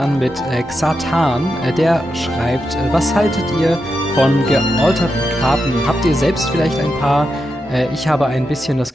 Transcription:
<<
  \new Staff \with { instrumentName = "Violin section" } { \time 2/4 \key c \mixolydian \tempo 4 = 95 g''8 a''16 c'''16 bes''16 d'''16 c'''8 | d'''8 c'''16 bes''16 a''8 g''8 | a''8 bes''8 c'''8 d'''8 | d'''8 g'''8 f'''8 a'''16 f'''16 |
g'''8 f'''16 e'''16 d'''16 bes''16 c'''16 d'''16 | e'''16 c'''16 d'''16 c'''16 bes''8 a''16 f''16 | e''4 r4 | }
  \new Staff \with { instrumentName = "Violin section" } { \time 2/4 \key c \mixolydian << { g''4 g''4 | f''4 f''4 | f''2 | bes''4 f''8 e''8 |
d''4 d''4 | c''4 f''4 | e''4. r8 | } \\ { bes'4 bes'4 | a'4 a'4 | a'2 | bes'4 a'4 |
bes'4 bes'8 a'8 | g'4 f'4 | g'4. r8 | } >> }
  \new Staff \with { instrumentName = "Viola section" } { \time 2/4 \key c \mixolydian <c' e'>4 <c' e'>4 | <c' f'>4 <c' f'>4 | <d' f'>2 | <d' g'>4 <c' f'>4 |
<bes f'>4 <bes g'>4 | <bes g'>4 <a d'>4 | <c' e'>4. r8 | }
  \new Staff \with { instrumentName = "Cello section" } { \clef bass \time 2/4 \key c \mixolydian f,4 e,4 | f,4 e,4 | d,4 f,4 | g,4 a,4 |
bes,4 bes,4 | c4 d4 | c4 d8 c16 bes,16 | }
  \new Staff \with { instrumentName = "Double bass section" } { \clef bass \time 2/4 \key c \mixolydian f,,4 e,,4 | f,,4 e,,4 | d,4 f,,4 | g,,4 a,,4 |
bes,,4 bes,,4 | c,4 d,4 | c,4. r8 | }
>>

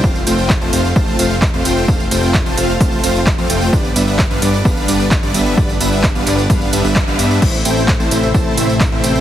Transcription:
<<
  \new Staff \with { instrumentName = "Supersaw synth" } { \time 4/4 \key a \minor \tempo 4 = 130 <a c' f' c'' f''>16 r16 <a c' f' c'' g''>8 r16 <a c' f' c'' a''>16 <a c' f' c'' f''>16 r16 <a c' f' c'' a''>8 <a c' f' c'' f''>16 r8 <a c' f' c'' f''>16 <a c' f' c'' g''>8 | <a c' f' c'' f''>16 r16 <a c' f' c'' g''>8 r16 <a c' f' c'' a''>16 <a c' f' c'' f''>16 r16 <a c' f' c'' a''>8 <a c' f' c'' f''>16 r8 <a c' f' c'' f''>16 <a c' f' c'' g''>8 | <g b d' b' d''>16 r16 <g b d' b' e''>8 r16 <g b d' b' f''>16 <g b d' b' d''>16 r16 <g b d' b' f''>8 <g b d' b' d''>16 r8 <g b d' b' d''>16 <g b d' b' e''>8 | <g b d' b' d''>16 r16 <g b d' b' e''>8 r16 <g b d' b' f''>16 <g b d' b' d''>16 r16 <g b d' b' f''>8 <g b d' b' e''>16 <g b d' b' e''>8 <g b d' b' f''>16 <g b d' b' e''>8 |
<a c' e' c'' e''>16 r16 <a c' e' c'' g''>8 r16 <a c' e' c'' a''>16 <a c' e' c'' e''>16 r16 <a c' e' c'' a''>8 <a c' e' c'' e''>16 r8 <a c' e' c'' e''>16 <a c' e' c'' g''>8 | }
  \new Staff \with { instrumentName = "Analog synth pad" } { \time 4/4 \key a \minor r1 | r1 | r1 | r1 |
<c a e'>1 | }
  \new Staff \with { instrumentName = "Analog synth bass" } { \clef bass \time 4/4 \key a \minor f,,8 f,,8. f,,16 f,,8 f,,8 f,,8. f,,16 f,,8 | f,,8 f,,8. f,,16 f,,8 f,,8 f,,8. f,16 f,,8 | g,,8 g,,8. g,,16 g,,8 g,,8 g,,8. g,,16 g,,8 | g,,8 g,,8. g,,16 g,,8 g,,8 g,,16 g,,8 g,,16 g,8 |
a,,8 a,,8. a,,16 a,,8 a,,8 a,,8. a,,16 a,,8 | }
  \new DrumStaff \with { instrumentName = "Drums" } \drummode { \time 4/4 <bd tamb>16 tamb16 <hho cymr tamb>16 tamb16 <hc bd tamb>16 tamb16 <hho cymr tamb>16 tamb16 <bd tamb>16 tamb16 <hho cymr tamb>16 tamb16 <hc bd tamb>16 tamb16 <hho cymr tamb>16 tamb16 | <bd tamb>16 tamb16 <hho cymr tamb>16 tamb16 <hc bd tamb>16 tamb16 <hho cymr tamb>16 tamb16 <hho bd tamb>16 tamb16 <hho cymr tamb>16 tamb16 <hc bd tamb>16 tamb16 <hho cymr tamb>16 tamb16 | <bd tamb>16 tamb16 <hho cymr tamb>16 tamb16 <hc bd tamb>16 tamb16 <hho cymr tamb>16 tamb16 <bd tamb>16 tamb16 <hho cymr tamb>16 tamb16 <hc bd tamb>16 tamb16 <hho cymr tamb>16 tamb16 | <bd tamb>16 tamb16 <hho cymr tamb>16 tamb16 <hc bd tamb>16 tamb16 <hc hho cymr tamb>16 tamb16 <hho bd tamb>16 tamb16 <hho cymr tamb>16 tamb16 <hc bd tamb>16 tamb16 <hho cymr tamb>16 tamb16 |
<cymc bd tamb>16 tamb16 <hho cymr tamb>16 tamb16 <hc bd tamb>16 tamb16 <hho cymr tamb>16 tamb16 <bd tamb>8 <hho cymr tamb>16 tamb16 <hc bd tamb>8 <hho cymr tamb>16 tamb16 | }
>>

